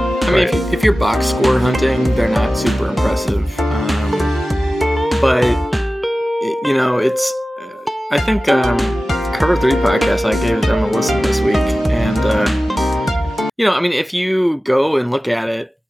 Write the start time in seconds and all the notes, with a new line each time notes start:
Already playing: A#1 A#3 C4 F4 C5
0.22 A#1, snare, closed hi-hat
0.52 A#1 A#3 C4 F4 A#4, kick, open hi-hat
0.83 C2 C3 G3 D#4, kick, closed hi-hat
1.13 C2 C4 D#4 G4, closed hi-hat
1.44 C2, snare, closed hi-hat
1.75 C2 C4 D#4 G4 C5, closed hi-hat
2.05 C2, kick, closed hi-hat
2.36 C2 C4 D#4 G4 D5, kick, closed hi-hat
2.66 C2, snare, closed hi-hat
2.97 C2 C4 D#4 A4 C5, kick, open hi-hat
3.28 D2 D3 D4 F4 A5, kick, closed hi-hat
3.58 D2 D4 F4 A4, closed hi-hat
3.89 D2, snare, closed hi-hat
4.13 A4
4.20 D2 D4 F4 G4 A4, closed hi-hat
4.50 D2, kick, closed hi-hat
4.81 D2 D4 F4 A4, closed hi-hat
4.97 A#4
5.11 D2, snare, closed hi-hat
5.42 D2 D4 F4 A4, kick, open hi-hat
5.73 G4, kick, snare
6.03 A#4
6.65 C5
7.87 A4
8.18 A#1 A#3 C4 F4 F5, kick, closed hi-hat
8.48 C4 F4 G4 A#4, closed hi-hat
8.64 A#1 G5, closed hi-hat
8.79 A#1, snare, closed hi-hat
9.09 A#1 C4 F4 G4 A#4 F5, kick, open hi-hat
9.25 closed hi-hat
9.40 A#1 A#4, kick, closed hi-hat
9.71 A#1 C4 F4 A#4, closed hi-hat
9.86 closed hi-hat
10.01 A#1 A#4 F5, snare, closed hi-hat
10.32 A#1 C4 F4 A#4, open hi-hat
10.48 closed hi-hat
10.63 C2 C3 G3 D#4 A4 D#5, kick, closed hi-hat
10.93 C4 D#4 G4, closed hi-hat
11.09 C2 G4 F5, closed hi-hat
11.24 C2, snare, closed hi-hat
11.54 C2 C4 D#4 G4 D#5, kick, open hi-hat
11.70 closed hi-hat
11.85 C2, kick, closed hi-hat
12.16 C2 C4 D#4 A#4, closed hi-hat
12.31 closed hi-hat
12.46 C2, snare, closed hi-hat
12.70 C5
12.77 C2 C4 D#4 G4 A#4, open hi-hat
12.93 closed hi-hat
13.07 D2 D3 D4 F4 F5 A5, kick, closed hi-hat
13.38 A3 D4 F4 A4, closed hi-hat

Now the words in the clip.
I mean, if, you, if you're box score hunting, they're not super impressive. Um, right. But you know, it's uh, I think um, Cover Three podcast. I gave them a listen this week, and uh, you know, I mean, if you go and look at it,